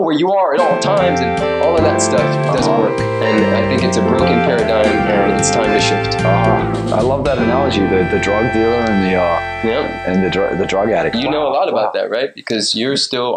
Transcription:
0.57 A3 E4 G4 C5, snare
0.71 high tom
0.84 mid tom
0.97 F2 C4 G4 A4 F5, kick, ride
1.37 E2 G4 A4 D5, kick, hi-hat pedal, ride
1.41 C4
1.63 ride
1.77 G2 F3 A3 E4 G4 C5, kick, ride
2.18 D3 F4 A4 E5 G5, kick, hi-hat pedal, ride
2.32 snare
2.43 snare, ride
2.57 C3 D3 G3 A#3 C4 D4 E4 A#4, kick, ride
2.87 E4 G4 A#4 C5
2.98 A2, kick, hi-hat pedal, ride
3.24 E4 C5 D5 A#5
3.38 G2, kick, ride
3.64 kick
3.78 F#2 A#3 E4 G4 C5, kick, hi-hat pedal, ride
4.05 F3 A3 E4 A4
4.18 F2 C4 G4 A4 F5, kick, ride
4.47 A#3 E4 G4 D5
4.58 E2 C4 G4 A4 E5, kick, hi-hat pedal, ride
4.84 E3 F3 A3 G4 A4 F5 G5, snare, ride
4.88 C4 G4 F5
4.98 C2
5.39 G1, kick, hi-hat pedal, ride
5.64 F4 A4 F5 A5, kick, ride
5.79 A1, kick, ride
6.05 kick
6.18 A#1 A4 F5 G5, kick, hi-hat pedal, ride
6.44 E3 F3 A3 G4, ride
6.59 A1
6.73 snare
6.86 snare
6.99 G1, snare, hi-hat pedal
7.25 kick, crash
7.38 F1 F2 F3 A3 E4 G4 A4 E5 G5

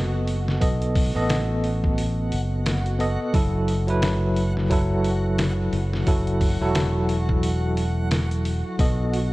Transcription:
Already playing: F#1 B3 F#4 A4 D#5 F#5
0.28 open hi-hat
0.48 snare
0.60 B1 B3 A4 D#5, kick, open hi-hat
0.82 closed hi-hat
0.95 kick, open hi-hat
1.15 A1 B3 A4 D#5
1.30 snare, open hi-hat
1.64 open hi-hat
1.84 kick
1.98 open hi-hat
2.32 F#1, open hi-hat
2.66 snare, open hi-hat
2.86 closed hi-hat
2.99 B3 A4 D#5, open hi-hat
3.34 F#1 F#3 E4 A4, kick, open hi-hat
3.68 open hi-hat
3.87 F#3 E4 B4, closed hi-hat
4.02 snare, open hi-hat
4.36 open hi-hat
4.57 snare
4.70 F#3 E4 A4, kick, open hi-hat
5.04 open hi-hat
5.39 snare, open hi-hat
5.73 F#1, open hi-hat
5.93 snare
6.07 F#1 F#3 E4 A4, kick, open hi-hat
6.27 closed hi-hat
6.41 kick, open hi-hat
6.61 E1 F#3 E4 A4
6.75 snare, open hi-hat
7.09 open hi-hat
7.29 kick
7.43 open hi-hat
7.77 open hi-hat
8.11 snare, open hi-hat
8.31 closed hi-hat
8.45 open hi-hat
8.79 B1 B3 A4 D#5, kick, open hi-hat
9.14 open hi-hat

